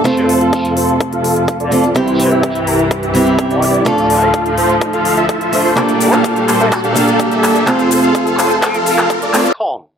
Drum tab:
HH |xxoxxxoxxxoxxxox|xxoxxxoxxxoxxxox|xxoxxxoxxxoxxxoo|xxoxxxoxxxoxxxox|
SH |----------------|----------------|----------------|xxxxxxxxxxxxxxxx|
CP |----------------|----------------|----------------|x--x--x-x-----x-|
BD |o---o---o---o---|o---o---o---o---|o---o---o---o---|o---o---o---o---|

HH |xxoxxxoxxxo-xxox|
SH |xxxxxxxxxxxxxxxx|
CP |x-----x-x--x--x-|
BD |o---o---o---o---|